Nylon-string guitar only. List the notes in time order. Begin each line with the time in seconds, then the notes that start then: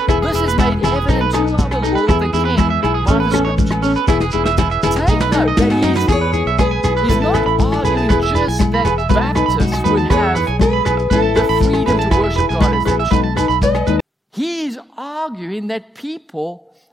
0.08 B3 E4 G#4
0.32 E4 G#4
0.82 G#4
1.07 F#3 B3 D#4 A4
1.34 B3 D#4 A4
1.84 B3 D#4 A4
2.08 B3 E4 G#4
2.34 E4 G#4
2.83 E4 G#4
3.09 E3 B3 C#4 A4
3.33 B3 C#4 A4
3.83 B3 C#4 A4
4.07 E3 B3 E4 G#4
4.34 B3 E4 G#4
4.83 B3 E4 G#4
5.10 F#3 A3 D#4
5.33 A3 D#4
5.84 A3 D#4
6.07 E3 B3 E4 G#4
6.33 B3 E4 G#4
6.84 B3 E4 G#4
7.10 E3 B3 C#4 A4
7.35 B3 C#4 A4
7.84 B3 C#4 A4
8.10 B3 E4 G#4
8.34 E4 G#4
8.85 G#4, muted nylon-string guitar stroke
9.09 F#3 B3 D#4 A4
9.35 B3 D#4 A4
9.86 B3 D#4 A4
10.10 B3 E4 G#4
10.35 E4 G#4
10.87 E4 G#4
11.11 B3 C#4 A4, muted nylon-string guitar stroke
11.37 B3 C#4 A4
11.85 B3 C#4 A4
12.10 E4, muted nylon-string guitar stroke
12.34 E4 G#4
12.86 E4 G#4
13.12 F#3 B3 D#4 A4
13.36 D#4 A4, muted nylon-string guitar stroke
13.87 B3 D#4 A4